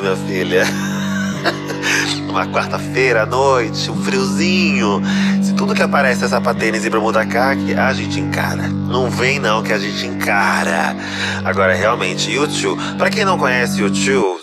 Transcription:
0, 0, Header, 1, 2, 480
1, 0, Start_track
1, 0, Tempo, 500000
1, 13658, End_track
2, 0, Start_track
2, 0, Title_t, "Distorted electric guitar"
2, 0, Program_c, 0, 30
2, 0, Note_on_c, 0, 43, 78
2, 0, Note_on_c, 0, 50, 92
2, 0, Note_on_c, 0, 55, 95
2, 1263, Note_off_c, 0, 43, 0
2, 1267, Note_on_c, 0, 43, 80
2, 1270, Note_off_c, 0, 50, 0
2, 1287, Note_on_c, 0, 50, 90
2, 1305, Note_off_c, 0, 55, 0
2, 1309, Note_on_c, 0, 55, 92
2, 3783, Note_off_c, 0, 43, 0
2, 3783, Note_off_c, 0, 50, 0
2, 3787, Note_on_c, 0, 43, 82
2, 3808, Note_on_c, 0, 50, 85
2, 3818, Note_off_c, 0, 55, 0
2, 3822, Note_on_c, 0, 55, 99
2, 6295, Note_off_c, 0, 43, 0
2, 6298, Note_on_c, 0, 43, 95
2, 6302, Note_off_c, 0, 50, 0
2, 6324, Note_on_c, 0, 50, 88
2, 6333, Note_off_c, 0, 55, 0
2, 6337, Note_on_c, 0, 55, 99
2, 8820, Note_off_c, 0, 50, 0
2, 8824, Note_off_c, 0, 43, 0
2, 8828, Note_on_c, 0, 43, 92
2, 8845, Note_on_c, 0, 50, 91
2, 8857, Note_off_c, 0, 55, 0
2, 8861, Note_on_c, 0, 55, 89
2, 11339, Note_off_c, 0, 43, 0
2, 11339, Note_off_c, 0, 50, 0
2, 11343, Note_on_c, 0, 43, 89
2, 11365, Note_on_c, 0, 50, 94
2, 11373, Note_off_c, 0, 55, 0
2, 11377, Note_on_c, 0, 55, 93
2, 13658, Note_off_c, 0, 43, 0
2, 13658, Note_off_c, 0, 50, 0
2, 13658, Note_off_c, 0, 55, 0
2, 13658, End_track
0, 0, End_of_file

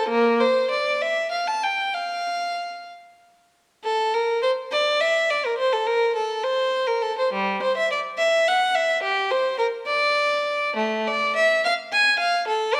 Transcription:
0, 0, Header, 1, 2, 480
1, 0, Start_track
1, 0, Key_signature, -1, "major"
1, 0, Tempo, 613497
1, 63, Time_signature, 6, 3, 24, 8
1, 1025, Tempo, 636267
1, 2945, Tempo, 573614
1, 5345, Tempo, 595238
1, 6305, Tempo, 557621
1, 8225, Tempo, 600601
1, 9185, Tempo, 564972
1, 10414, End_track
2, 0, Start_track
2, 0, Title_t, "Violin"
2, 0, Program_c, 0, 40
2, 68, Note_on_c, 0, 58, 103
2, 297, Note_off_c, 0, 58, 0
2, 313, Note_on_c, 0, 72, 93
2, 548, Note_off_c, 0, 72, 0
2, 550, Note_on_c, 0, 74, 87
2, 783, Note_off_c, 0, 74, 0
2, 794, Note_on_c, 0, 76, 97
2, 1028, Note_on_c, 0, 77, 82
2, 1030, Note_off_c, 0, 76, 0
2, 1142, Note_off_c, 0, 77, 0
2, 1149, Note_on_c, 0, 81, 91
2, 1265, Note_off_c, 0, 81, 0
2, 1268, Note_on_c, 0, 79, 82
2, 1498, Note_on_c, 0, 77, 81
2, 1507, Note_off_c, 0, 79, 0
2, 2226, Note_off_c, 0, 77, 0
2, 2934, Note_on_c, 0, 69, 90
2, 3166, Note_off_c, 0, 69, 0
2, 3182, Note_on_c, 0, 70, 87
2, 3422, Note_on_c, 0, 72, 84
2, 3427, Note_off_c, 0, 70, 0
2, 3488, Note_off_c, 0, 72, 0
2, 3667, Note_on_c, 0, 74, 97
2, 3903, Note_off_c, 0, 74, 0
2, 3907, Note_on_c, 0, 76, 97
2, 4149, Note_off_c, 0, 76, 0
2, 4151, Note_on_c, 0, 74, 90
2, 4271, Note_off_c, 0, 74, 0
2, 4282, Note_on_c, 0, 70, 79
2, 4386, Note_on_c, 0, 72, 95
2, 4397, Note_off_c, 0, 70, 0
2, 4507, Note_off_c, 0, 72, 0
2, 4509, Note_on_c, 0, 69, 85
2, 4628, Note_on_c, 0, 70, 92
2, 4630, Note_off_c, 0, 69, 0
2, 4868, Note_off_c, 0, 70, 0
2, 4871, Note_on_c, 0, 69, 81
2, 5101, Note_off_c, 0, 69, 0
2, 5102, Note_on_c, 0, 72, 96
2, 5461, Note_off_c, 0, 72, 0
2, 5463, Note_on_c, 0, 70, 87
2, 5583, Note_off_c, 0, 70, 0
2, 5586, Note_on_c, 0, 69, 88
2, 5707, Note_off_c, 0, 69, 0
2, 5717, Note_on_c, 0, 72, 77
2, 5832, Note_off_c, 0, 72, 0
2, 5833, Note_on_c, 0, 55, 87
2, 6068, Note_off_c, 0, 55, 0
2, 6071, Note_on_c, 0, 72, 88
2, 6186, Note_off_c, 0, 72, 0
2, 6189, Note_on_c, 0, 76, 88
2, 6302, Note_off_c, 0, 76, 0
2, 6305, Note_on_c, 0, 74, 81
2, 6374, Note_off_c, 0, 74, 0
2, 6536, Note_on_c, 0, 76, 102
2, 6779, Note_off_c, 0, 76, 0
2, 6789, Note_on_c, 0, 78, 96
2, 7025, Note_on_c, 0, 76, 93
2, 7029, Note_off_c, 0, 78, 0
2, 7262, Note_on_c, 0, 67, 93
2, 7264, Note_off_c, 0, 76, 0
2, 7496, Note_off_c, 0, 67, 0
2, 7507, Note_on_c, 0, 72, 91
2, 7741, Note_on_c, 0, 70, 85
2, 7744, Note_off_c, 0, 72, 0
2, 7810, Note_off_c, 0, 70, 0
2, 7983, Note_on_c, 0, 74, 104
2, 8700, Note_off_c, 0, 74, 0
2, 8719, Note_on_c, 0, 57, 91
2, 8952, Note_off_c, 0, 57, 0
2, 8970, Note_on_c, 0, 74, 102
2, 9192, Note_off_c, 0, 74, 0
2, 9197, Note_on_c, 0, 76, 100
2, 9424, Note_off_c, 0, 76, 0
2, 9444, Note_on_c, 0, 77, 107
2, 9512, Note_off_c, 0, 77, 0
2, 9674, Note_on_c, 0, 80, 107
2, 9901, Note_on_c, 0, 77, 105
2, 9904, Note_off_c, 0, 80, 0
2, 10137, Note_off_c, 0, 77, 0
2, 10145, Note_on_c, 0, 69, 91
2, 10376, Note_on_c, 0, 74, 105
2, 10379, Note_off_c, 0, 69, 0
2, 10414, Note_off_c, 0, 74, 0
2, 10414, End_track
0, 0, End_of_file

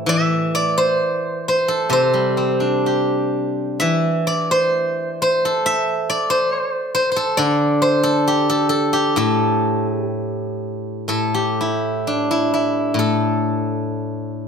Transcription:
0, 0, Header, 1, 2, 480
1, 0, Start_track
1, 0, Tempo, 910470
1, 39, Time_signature, 2, 2, 24, 8
1, 1000, Tempo, 949367
1, 2440, Tempo, 914634
1, 2920, Tempo, 879765
1, 4840, Tempo, 955414
1, 6280, Tempo, 870827
1, 7618, End_track
2, 0, Start_track
2, 0, Title_t, "Guzheng"
2, 0, Program_c, 0, 107
2, 0, Note_on_c, 0, 45, 57
2, 0, Note_on_c, 0, 57, 46
2, 0, Note_on_c, 0, 60, 45
2, 0, Note_on_c, 0, 64, 49
2, 0, Note_on_c, 0, 67, 78
2, 33, Note_on_c, 0, 52, 64
2, 47, Note_on_c, 0, 76, 105
2, 275, Note_off_c, 0, 67, 0
2, 280, Note_off_c, 0, 57, 0
2, 289, Note_on_c, 0, 74, 87
2, 399, Note_off_c, 0, 60, 0
2, 409, Note_on_c, 0, 72, 89
2, 513, Note_off_c, 0, 45, 0
2, 520, Note_off_c, 0, 64, 0
2, 780, Note_off_c, 0, 72, 0
2, 782, Note_on_c, 0, 72, 83
2, 888, Note_on_c, 0, 69, 75
2, 955, Note_off_c, 0, 76, 0
2, 1000, Note_on_c, 0, 48, 68
2, 1013, Note_off_c, 0, 72, 0
2, 1015, Note_on_c, 0, 72, 90
2, 1121, Note_on_c, 0, 55, 46
2, 1240, Note_on_c, 0, 60, 45
2, 1252, Note_off_c, 0, 74, 0
2, 1356, Note_on_c, 0, 62, 42
2, 1475, Note_off_c, 0, 52, 0
2, 1488, Note_on_c, 0, 67, 46
2, 1961, Note_on_c, 0, 76, 90
2, 1963, Note_off_c, 0, 48, 0
2, 1968, Note_on_c, 0, 52, 58
2, 2002, Note_off_c, 0, 69, 0
2, 2018, Note_off_c, 0, 72, 0
2, 2085, Note_off_c, 0, 55, 0
2, 2199, Note_on_c, 0, 74, 80
2, 2205, Note_off_c, 0, 60, 0
2, 2322, Note_off_c, 0, 62, 0
2, 2322, Note_on_c, 0, 72, 87
2, 2446, Note_off_c, 0, 67, 0
2, 2687, Note_off_c, 0, 72, 0
2, 2689, Note_on_c, 0, 72, 85
2, 2811, Note_on_c, 0, 69, 78
2, 2846, Note_off_c, 0, 76, 0
2, 2919, Note_on_c, 0, 76, 107
2, 3156, Note_off_c, 0, 74, 0
2, 3158, Note_on_c, 0, 74, 87
2, 3267, Note_off_c, 0, 72, 0
2, 3269, Note_on_c, 0, 72, 92
2, 3401, Note_off_c, 0, 52, 0
2, 3620, Note_off_c, 0, 72, 0
2, 3622, Note_on_c, 0, 72, 95
2, 3712, Note_off_c, 0, 72, 0
2, 3714, Note_on_c, 0, 72, 63
2, 3739, Note_off_c, 0, 69, 0
2, 3741, Note_on_c, 0, 69, 82
2, 3852, Note_off_c, 0, 74, 0
2, 3854, Note_on_c, 0, 74, 102
2, 3859, Note_off_c, 0, 76, 0
2, 3861, Note_on_c, 0, 50, 69
2, 4095, Note_off_c, 0, 72, 0
2, 4097, Note_on_c, 0, 72, 87
2, 4214, Note_off_c, 0, 69, 0
2, 4216, Note_on_c, 0, 69, 93
2, 4347, Note_on_c, 0, 67, 84
2, 4465, Note_off_c, 0, 69, 0
2, 4467, Note_on_c, 0, 69, 96
2, 4573, Note_off_c, 0, 69, 0
2, 4575, Note_on_c, 0, 69, 89
2, 4702, Note_off_c, 0, 67, 0
2, 4704, Note_on_c, 0, 67, 87
2, 4831, Note_on_c, 0, 45, 74
2, 4834, Note_off_c, 0, 50, 0
2, 4834, Note_off_c, 0, 69, 0
2, 4836, Note_on_c, 0, 69, 86
2, 4861, Note_off_c, 0, 74, 0
2, 5153, Note_off_c, 0, 72, 0
2, 5198, Note_off_c, 0, 69, 0
2, 5198, Note_on_c, 0, 68, 86
2, 5284, Note_off_c, 0, 67, 0
2, 5284, Note_off_c, 0, 68, 0
2, 5284, Note_on_c, 0, 67, 86
2, 5790, Note_off_c, 0, 45, 0
2, 5795, Note_on_c, 0, 45, 45
2, 5797, Note_off_c, 0, 67, 0
2, 5799, Note_on_c, 0, 69, 79
2, 5928, Note_on_c, 0, 67, 63
2, 6060, Note_on_c, 0, 64, 62
2, 6295, Note_on_c, 0, 62, 59
2, 6423, Note_off_c, 0, 64, 0
2, 6425, Note_on_c, 0, 64, 67
2, 6549, Note_off_c, 0, 64, 0
2, 6551, Note_on_c, 0, 64, 63
2, 6768, Note_off_c, 0, 45, 0
2, 6774, Note_on_c, 0, 45, 51
2, 6798, Note_off_c, 0, 69, 0
2, 6800, Note_on_c, 0, 69, 73
2, 7193, Note_off_c, 0, 67, 0
2, 7618, Note_off_c, 0, 45, 0
2, 7618, Note_off_c, 0, 62, 0
2, 7618, Note_off_c, 0, 64, 0
2, 7618, Note_off_c, 0, 69, 0
2, 7618, End_track
0, 0, End_of_file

